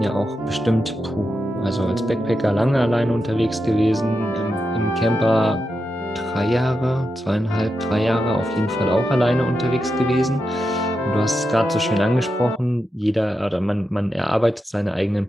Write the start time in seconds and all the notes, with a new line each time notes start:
Already playing: C3
0.09 A4
0.38 D2 D3 F4
0.67 E2
0.96 F2 C3 E4
1.25 G2
1.55 G#2 B2
1.84 A#2
2.13 A2 C#3 E4
2.43 D2
2.73 E2 C#3 A4
3.03 E2
3.32 F2 D3 F4
3.62 D3
3.91 A#2 G3 D4 D5
4.20 G2 E4
4.50 F2 F3 F4 G5
4.80 G4
5.08 C3 E3 A4
5.38 A#4
5.67 F2 F3 A4 F5
5.99 G3
6.29 F3
6.59 F3
7.48 F2 A3 C4 F4
7.78 G4
8.07 E2 A4
8.38 A#4
8.65 D2 G3 D4 B4
8.96 D5
9.24 E2 E3 G4 C5
9.53 F4
9.81 E2 C4 G4
10.11 G4
10.39 F2 A3 F4 A4
10.68 F2
10.97 C3 E4 C5
11.27 D3
11.55 E3 B4
11.85 F3
12.14 F#3 D4 A4
12.43 A3